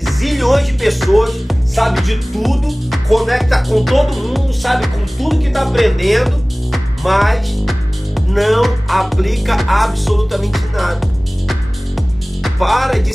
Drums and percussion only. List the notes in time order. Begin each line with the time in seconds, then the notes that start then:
0.07 kick, clap, closed hi-hat, tambourine
0.19 closed hi-hat
0.31 open hi-hat, tambourine
0.43 closed hi-hat, tambourine
0.55 kick, closed hi-hat, tambourine
0.67 closed hi-hat
0.78 open hi-hat, tambourine
0.90 closed hi-hat, tambourine
1.02 kick, clap, closed hi-hat, tambourine
1.14 closed hi-hat
1.26 open hi-hat, tambourine
1.38 closed hi-hat, tambourine
1.50 kick, closed hi-hat, tambourine
1.62 closed hi-hat
1.74 open hi-hat, tambourine
1.86 closed hi-hat, tambourine
1.97 kick, clap, closed hi-hat, tambourine
2.09 closed hi-hat
2.21 open hi-hat, tambourine
2.33 closed hi-hat, tambourine
2.45 kick, closed hi-hat, tambourine
2.57 closed hi-hat
2.69 open hi-hat, tambourine
2.81 open hi-hat, tambourine
2.93 kick, clap, closed hi-hat, tambourine
3.05 closed hi-hat
3.17 open hi-hat, tambourine
3.29 closed hi-hat, tambourine
3.40 kick, closed hi-hat, tambourine
3.52 closed hi-hat
3.64 open hi-hat, tambourine
3.76 closed hi-hat, tambourine
3.88 kick, clap, closed hi-hat, tambourine
4.00 closed hi-hat
4.12 open hi-hat, tambourine
4.24 closed hi-hat, tambourine
4.36 kick, closed hi-hat, tambourine
4.48 closed hi-hat
4.60 open hi-hat, tambourine
4.71 closed hi-hat, tambourine
4.83 kick, clap, closed hi-hat, tambourine
4.95 closed hi-hat
5.07 open hi-hat, tambourine
5.19 closed hi-hat, tambourine
5.31 kick, closed hi-hat, tambourine
5.43 closed hi-hat
5.55 open hi-hat, tambourine
5.67 closed hi-hat, tambourine
5.78 kick, clap, closed hi-hat, tambourine
5.91 closed hi-hat
6.02 open hi-hat, tambourine
6.14 closed hi-hat, tambourine
6.26 kick, closed hi-hat, tambourine
6.38 closed hi-hat
6.50 open hi-hat, tambourine
6.62 open hi-hat, tambourine
6.74 kick, clap, closed hi-hat, tambourine
6.86 closed hi-hat
6.98 open hi-hat, tambourine
7.10 closed hi-hat, tambourine
7.21 kick, closed hi-hat, tambourine
7.33 closed hi-hat
7.45 open hi-hat, tambourine
7.57 closed hi-hat, tambourine
7.69 kick, clap, closed hi-hat, tambourine
7.81 closed hi-hat
7.93 open hi-hat, tambourine
8.05 closed hi-hat, tambourine
8.17 kick, closed hi-hat, tambourine
8.29 closed hi-hat
8.40 open hi-hat, tambourine
8.52 closed hi-hat, tambourine
8.64 kick, clap, closed hi-hat, tambourine
8.76 closed hi-hat
8.88 open hi-hat, tambourine
9.00 closed hi-hat, tambourine
9.12 kick, closed hi-hat, tambourine
9.24 closed hi-hat
9.36 open hi-hat, tambourine
9.48 closed hi-hat, tambourine
9.59 kick, clap, closed hi-hat, tambourine
9.71 closed hi-hat
9.83 open hi-hat, tambourine
9.95 closed hi-hat, tambourine
10.07 kick, closed hi-hat, tambourine
10.19 closed hi-hat
10.31 open hi-hat, tambourine
10.43 open hi-hat, tambourine
10.54 kick, clap, closed hi-hat, tambourine
10.67 closed hi-hat
10.79 open hi-hat, tambourine
10.90 closed hi-hat, tambourine
11.02 kick, closed hi-hat, tambourine
11.14 closed hi-hat
11.26 open hi-hat, tambourine
11.38 closed hi-hat, tambourine
11.50 kick, clap, closed hi-hat, tambourine
11.62 closed hi-hat
11.74 open hi-hat, tambourine
11.86 closed hi-hat, tambourine
11.98 kick, closed hi-hat, tambourine
12.09 closed hi-hat
12.21 open hi-hat, tambourine
12.33 closed hi-hat, tambourine
12.45 kick, clap, closed hi-hat, tambourine
12.57 closed hi-hat
12.69 open hi-hat, tambourine
12.81 closed hi-hat, tambourine
12.93 kick, closed hi-hat, tambourine
13.05 closed hi-hat